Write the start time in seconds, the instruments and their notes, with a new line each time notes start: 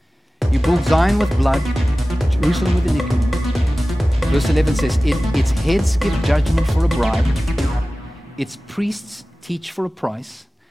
0.42 acid bass B2, synth drone B2 B3, kick, closed hi-hat
0.53 sub bass B1, snare, closed hi-hat
0.63 sub bass B1, acid bass F3, kick, cross-stick, closed hi-hat, open hi-hat
0.75 sub bass B1, acid bass A2, snare, closed hi-hat
0.86 acid bass B3, kick, snare, closed hi-hat
0.98 sub bass B1, closed hi-hat
1.09 sub bass B1, acid bass B2, closed hi-hat, open hi-hat
1.21 sub bass B1, cross-stick, closed hi-hat
1.31 acid bass B2, kick, closed hi-hat
1.43 sub bass B1, closed hi-hat
1.54 sub bass B1, acid bass F3, cross-stick, closed hi-hat, open hi-hat
1.65 sub bass B1, acid bass B3, closed hi-hat
1.76 acid bass B3, kick, snare, closed hi-hat
1.88 sub bass B1, acid bass D3, closed hi-hat
1.98 sub bass B1, acid bass B2, closed hi-hat, open hi-hat
2.10 sub bass B1, acid bass F3, closed hi-hat
2.20 acid bass B2, kick, closed hi-hat
2.32 sub bass B1, closed hi-hat
2.43 sub bass B1, acid bass F3, cross-stick, snare, closed hi-hat, open hi-hat
2.55 sub bass B1, acid bass A2, snare, closed hi-hat
2.65 acid bass B3, kick, snare, closed hi-hat
2.77 sub bass B1, closed hi-hat
2.88 sub bass B1, acid bass B2, kick, closed hi-hat, open hi-hat
3.00 sub bass B1, cross-stick, closed hi-hat
3.10 acid bass B2, kick, closed hi-hat
3.22 sub bass B1, closed hi-hat
3.33 sub bass B1, acid bass F3, cross-stick, closed hi-hat, open hi-hat
3.44 sub bass B1, acid bass B3, snare, closed hi-hat
3.55 acid bass B3, kick, snare, closed hi-hat
3.67 sub bass B1, acid bass D3, snare, closed hi-hat
3.77 sub bass B1, acid bass B2, closed hi-hat, open hi-hat
3.89 sub bass B1, acid bass F3, closed hi-hat
4.00 acid bass A2, kick, closed hi-hat
4.12 sub bass A1, snare, closed hi-hat
4.22 sub bass A1, acid bass E3, kick, cross-stick, closed hi-hat, open hi-hat
4.34 sub bass A1, acid bass G2, synth stab E3 A3 C4, snare, closed hi-hat
4.44 acid bass A3, kick, snare, closed hi-hat
4.56 sub bass A1, closed hi-hat
4.67 sub bass A1, acid bass A2, synth stab E3 A3 C4, closed hi-hat, open hi-hat
4.79 sub bass A1, cross-stick, closed hi-hat
4.90 acid bass A2, kick, closed hi-hat
5.01 sub bass A1, closed hi-hat
5.12 sub bass A1, acid bass E3, cross-stick, closed hi-hat, open hi-hat
5.23 sub bass A1, acid bass A3, closed hi-hat
5.34 acid bass A3, kick, snare, closed hi-hat
5.46 sub bass A1, acid bass C3, closed hi-hat
5.57 sub bass A1, acid bass A2, closed hi-hat, open hi-hat
5.68 sub bass A1, acid bass E3, closed hi-hat
5.79 acid bass A2, kick, closed hi-hat
5.91 sub bass A1, closed hi-hat
6.01 sub bass A1, acid bass E3, cross-stick, snare, closed hi-hat, open hi-hat
6.13 sub bass A1, acid bass G2, synth stab E3 A3 C4, snare, closed hi-hat
6.23 acid bass A3, kick, snare, closed hi-hat
6.36 sub bass A1, closed hi-hat
6.46 sub bass A1, acid bass A2, kick, closed hi-hat, open hi-hat
6.58 sub bass A1, cross-stick, closed hi-hat
6.69 acid bass A2, kick, closed hi-hat
6.80 sub bass A1, closed hi-hat
6.91 sub bass A1, acid bass E3, cross-stick, closed hi-hat, open hi-hat
7.03 sub bass A1, acid bass A3, snare, closed hi-hat
7.13 acid bass A3, kick, snare, closed hi-hat
7.25 sub bass A1, acid bass C3, synth stab E3 A3 C4, snare, closed hi-hat
7.36 sub bass A1, acid bass A2, closed hi-hat, open hi-hat
7.48 sub bass A1, acid bass E3, closed hi-hat
7.58 sub bass B1, acid bass B2, synth stab F#3 B3 D4, kick, snare, open hi-hat